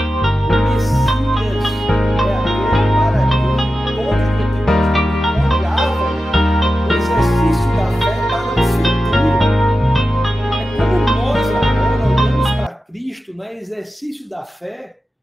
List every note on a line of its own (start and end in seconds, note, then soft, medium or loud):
0.00 0.18 D#2 medium
0.00 0.46 D#3 medium
0.00 0.46 G3 medium
0.00 0.52 G3 medium
0.00 0.22 A#3 medium
0.00 0.46 A#3 medium
0.00 0.52 A#3 medium
0.00 0.23 D#4 medium
0.00 0.50 D#4 medium
0.00 0.22 G4 medium
0.00 0.34 G4 medium
0.00 0.46 G4 medium
0.00 0.52 G4 medium
0.00 0.52 A4 medium
0.00 0.21 A#4 medium
0.00 0.50 A#4 loud
0.00 0.24 C5 medium
0.22 0.48 G1 medium
0.22 0.49 D#4 medium
0.22 0.50 G4 medium
0.22 0.50 A#4 medium
0.22 0.52 A#4 medium
0.49 0.89 G#1 loud
0.49 0.78 G#2 medium
0.49 1.29 G#2 medium
0.49 4.63 C3 medium
0.49 0.78 D#3 loud
0.49 1.49 G#3 medium
0.49 4.63 G#3 medium
0.49 2.70 A#3 medium
0.49 0.78 A#3 medium
0.49 1.49 C4 medium
0.49 0.77 C4 medium
0.49 1.50 D#4 medium
0.49 4.63 D#4 medium
0.49 0.77 D#4 medium
0.49 1.50 A#4 medium
0.49 0.76 A#4 medium
0.49 1.08 A#4 medium
0.77 1.05 A#3 medium
0.77 1.05 C4 soft
0.77 1.05 D#4 medium
0.77 1.05 A#4 medium
0.91 1.05 C2 medium
1.05 1.85 G#1 medium
1.05 1.33 G#2 medium
1.05 1.34 D#3 medium
1.05 1.33 A#3 medium
1.05 1.33 C4 medium
1.05 1.32 D#4 loud
1.05 1.31 A#4 loud
1.05 1.36 C5 loud
1.32 1.59 A#3 soft
1.32 1.60 C4 soft
1.32 1.60 D#4 medium
1.32 1.61 A#4 medium
1.37 1.64 G#4 medium
1.60 1.89 A#3 medium
1.60 1.89 C4 medium
1.60 1.88 D#4 medium
1.60 1.87 A#4 medium
1.65 2.19 G#4 medium
1.88 2.68 G#1 medium
1.88 2.39 G#3 medium
1.88 2.15 A#3 soft
1.88 2.39 C4 medium
1.88 2.16 C4 soft
1.88 2.39 D#4 medium
1.88 2.16 D#4 medium
1.88 2.17 A#4 medium
1.88 2.39 A#4 medium
2.16 2.44 G#2 medium
2.16 2.45 D#3 medium
2.16 2.45 A#3 medium
2.16 2.45 C4 medium
2.16 2.44 D#4 medium
2.16 2.43 A#4 loud
2.16 2.46 C5 medium
2.44 2.70 G#3 medium
2.44 2.72 A#3 soft
2.44 2.70 C4 medium
2.44 2.72 C4 medium
2.44 2.70 D#4 medium
2.44 2.72 D#4 medium
2.44 2.70 F4 medium
2.44 2.72 A#4 medium
2.44 2.74 A#4 medium
2.72 3.11 G#1 loud
2.72 3.00 G#2 medium
2.72 3.52 G#2 medium
2.72 3.00 D#3 medium
2.72 3.72 G#3 medium
2.72 3.01 A#3 medium
2.72 3.72 C4 medium
2.72 4.66 C4 medium
2.72 3.00 C4 medium
2.72 3.72 D#4 medium
2.72 2.99 D#4 medium
2.72 3.72 A#4 medium
2.72 2.98 A#4 loud
2.72 3.31 A#4 medium
3.00 3.27 A#3 soft
3.00 3.27 C4 medium
3.00 3.28 D#4 medium
3.00 3.28 A#4 medium
3.14 4.07 C2 medium
3.28 3.56 G#2 medium
3.28 3.56 D#3 medium
3.28 3.56 A#3 medium
3.28 3.56 C4 medium
3.28 3.55 D#4 loud
3.28 3.54 A#4 loud
3.28 3.58 C5 loud
3.55 3.82 A#3 soft
3.55 3.83 C4 medium
3.55 3.83 D#4 medium
3.55 3.86 G#4 medium
3.55 3.83 A#4 medium
3.83 4.11 A#3 medium
3.83 4.11 C4 medium
3.83 4.10 D#4 medium
3.83 4.09 A#4 medium
3.87 4.65 G#4 medium
4.11 4.63 G#1 loud
4.11 4.61 G#3 medium
4.11 4.38 A#3 soft
4.11 4.61 C4 medium
4.11 4.39 C4 medium
4.11 4.39 D#4 medium
4.11 4.62 D#4 medium
4.11 4.39 A#4 medium
4.11 4.61 C5 medium
4.39 4.67 G#2 medium
4.39 4.67 D#3 medium
4.39 4.67 A#3 medium
4.39 4.67 C4 medium
4.39 4.68 D#4 medium
4.39 4.66 A#4 loud
4.67 5.33 D#2 loud
4.67 5.47 D#3 medium
4.67 7.15 D#3 medium
4.67 5.67 G3 loud
4.67 7.15 G3 medium
4.67 5.67 A#3 medium
4.67 12.67 A#3 medium
4.67 5.67 D#4 medium
4.67 4.94 D#4 soft
4.67 7.15 G4 medium
4.67 4.95 G4 medium
4.67 4.95 A#4 medium
4.67 5.67 A#4 loud
4.95 5.23 D#3 medium
4.95 5.23 A#3 medium
4.95 5.23 D#4 loud
4.95 5.24 G4 medium
4.95 5.23 G4 medium
4.95 5.21 A#4 loud
5.23 5.50 D#4 medium
5.23 5.50 G4 medium
5.23 5.50 A#4 medium
5.37 5.50 C#2 medium
5.50 6.30 D#2 medium
5.50 5.78 D#3 medium
5.50 5.78 A#3 medium
5.50 5.79 D#4 medium
5.50 5.78 G4 loud
5.50 5.77 A#4 medium
5.50 5.58 C5 medium
5.78 6.05 D#4 soft
5.78 6.06 G4 medium
5.78 6.06 A#4 medium
5.78 6.30 C5 loud
6.06 6.34 A#3 medium
6.06 6.34 D#4 medium
6.06 6.34 G4 medium
6.06 6.32 A#4 medium
6.33 7.13 D#2 loud
6.33 6.84 G3 medium
6.33 6.84 A#3 medium
6.33 6.84 D#4 medium
6.33 6.61 D#4 medium
6.33 6.62 G4 medium
6.33 6.61 A#4 medium
6.33 6.62 A#4 medium
6.33 6.84 A#4 medium
6.62 6.90 D#3 medium
6.62 6.90 A#3 medium
6.62 6.90 D#4 loud
6.62 6.90 G4 medium
6.62 6.88 A#4 medium
6.62 6.88 C5 medium
6.89 7.15 G3 medium
6.89 7.15 A#3 medium
6.89 7.15 D#4 medium
6.89 7.18 D#4 medium
6.89 7.15 F4 medium
6.89 7.18 G4 medium
6.89 7.17 A#4 medium
6.89 8.00 A#4 medium
7.17 7.56 A#1 loud
7.17 7.45 A#2 medium
7.17 7.97 A#2 medium
7.17 9.37 C#3 medium
7.17 9.37 F3 medium
7.17 7.45 F3 medium
7.17 8.17 A#3 medium
7.17 7.46 A#3 loud
7.17 8.17 C#4 medium
7.17 7.45 C#4 loud
7.17 9.37 F4 medium
7.17 8.17 F4 medium
7.17 7.45 F4 medium
7.17 7.44 A#4 medium
7.17 8.17 C#5 medium
7.45 7.72 A#3 soft
7.45 7.73 C#4 medium
7.45 7.73 F4 medium
7.45 7.73 A#4 medium
7.59 8.52 G#1 medium
7.73 8.01 A#2 medium
7.73 8.01 F3 medium
7.73 8.01 A#3 medium
7.73 8.01 C#4 medium
7.73 8.00 F4 loud
7.73 7.99 A#4 loud
8.01 8.28 A#3 medium
8.01 8.29 C#4 soft
8.01 8.29 F4 medium
8.01 8.28 A#4 medium
8.01 8.29 A#4 medium
8.29 8.57 A#3 medium
8.29 8.57 C#4 medium
8.29 8.56 F4 medium
8.29 8.55 A#4 medium
8.29 8.57 C5 medium
8.56 9.08 A#1 medium
8.56 9.06 A#3 medium
8.56 8.84 A#3 soft
8.56 9.06 C#4 medium
8.56 8.84 C#4 soft
8.56 9.06 F4 medium
8.56 8.85 F4 medium
8.56 9.06 G4 medium
8.56 8.84 A#4 medium
8.56 8.65 A#4 medium
8.84 9.12 A#2 medium
8.84 9.12 F3 medium
8.84 9.12 A#3 medium
8.84 9.13 C#4 medium
8.84 9.12 F4 medium
8.84 9.11 A#4 medium
8.84 9.13 C5 medium
9.12 9.38 G1 medium
9.12 9.37 A#3 medium
9.12 9.39 A#3 soft
9.12 9.37 C#4 medium
9.12 9.41 C#4 medium
9.12 9.37 F4 medium
9.12 9.40 F4 soft
9.12 9.40 A#4 medium
9.12 9.37 C#5 medium
9.40 9.79 G#1 loud
9.40 9.68 G#2 medium
9.40 10.19 G#2 medium
9.40 12.67 C3 medium
9.40 9.68 D#3 medium
9.40 12.67 G#3 medium
9.40 10.39 G#3 medium
9.40 9.68 A#3 loud
9.40 10.40 C4 medium
9.40 9.68 C4 medium
9.40 12.67 D#4 medium
9.40 10.39 D#4 medium
9.40 9.67 D#4 medium
9.40 10.40 A#4 medium
9.40 9.92 A#4 medium
9.40 9.66 A#4 medium
9.67 9.95 A#3 soft
9.67 9.96 C4 medium
9.67 9.96 D#4 medium
9.67 9.95 A#4 medium
9.82 9.95 C2 medium
9.96 10.75 G#1 loud
9.96 10.23 G#2 medium
9.96 10.24 D#3 loud
9.96 10.24 A#3 medium
9.96 10.24 C4 medium
9.96 10.23 D#4 loud
9.96 10.22 A#4 medium
9.96 10.24 C5 medium
10.24 10.50 A#3 soft
10.24 10.51 C4 soft
10.24 10.52 D#4 medium
10.24 10.51 G#4 medium
10.24 10.51 A#4 medium
10.51 10.79 A#3 medium
10.51 10.79 C4 medium
10.51 10.79 D#4 medium
10.51 11.07 G#4 medium
10.51 10.78 A#4 medium
10.79 11.58 G#1 loud
10.79 11.29 G#3 medium
10.79 11.06 A#3 medium
10.79 11.29 C4 medium
10.79 11.06 C4 medium
10.79 11.29 D#4 medium
10.79 11.07 D#4 medium
10.79 11.07 A#4 medium
10.79 11.29 A#4 medium
11.07 11.34 G#2 medium
11.07 11.35 D#3 medium
11.07 11.35 A#3 medium
11.07 11.34 C4 medium
11.07 11.34 D#4 loud
11.07 11.33 A#4 loud
11.07 11.35 C5 loud
11.34 11.59 G#3 medium
11.34 11.61 A#3 soft
11.34 11.59 C4 medium
11.34 11.62 C4 soft
11.34 11.59 D#4 medium
11.34 11.62 D#4 medium
11.34 11.62 A#4 medium
11.34 11.59 A#4 medium
11.34 11.62 A#4 medium
11.62 12.01 G#1 loud
11.62 11.90 G#2 medium
11.62 12.41 G#2 medium
11.62 11.90 D#3 medium
11.62 12.61 G#3 medium
11.62 11.90 A#3 medium
11.62 12.61 C4 medium
11.62 11.90 C4 medium
11.62 12.61 D#4 medium
11.62 11.89 D#4 loud
11.62 11.69 A4 medium
11.62 12.17 A#4 medium
11.62 11.88 A#4 medium
11.69 12.65 A#4 medium
11.89 12.17 A#3 medium
11.89 12.18 C4 medium
11.89 12.18 D#4 medium
11.89 12.17 A#4 medium
12.04 12.67 C2 medium
12.18 12.45 G#2 medium
12.18 12.46 D#3 medium
12.18 12.46 A#3 medium
12.18 12.46 C4 medium
12.18 12.45 D#4 medium
12.18 12.44 A#4 medium
12.18 12.45 C5 medium
12.45 12.67 A#3 medium
12.45 12.67 C4 medium
12.45 12.67 D#4 medium
12.45 12.67 G#4 medium
12.45 12.67 A#4 medium